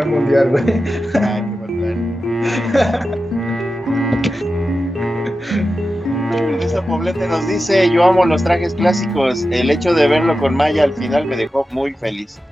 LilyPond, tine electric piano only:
\new Staff \with { instrumentName = "Tine electric piano" } { \time 7/4 \key bes \dorian \tempo 4 = 110 f'4 bes8 aes'8 aes4 f'8 bes8 f'8 bes4 aes'8 bes8 g'8 | des'4 aes'8 des'8 aes'4 aes8 aes'8 des'8 bes'4 bes8 aes'8 ees'8 | f'4 bes8 aes'8 aes4 f'8 bes8 f'8 bes4 aes'8 bes8 g'8 | }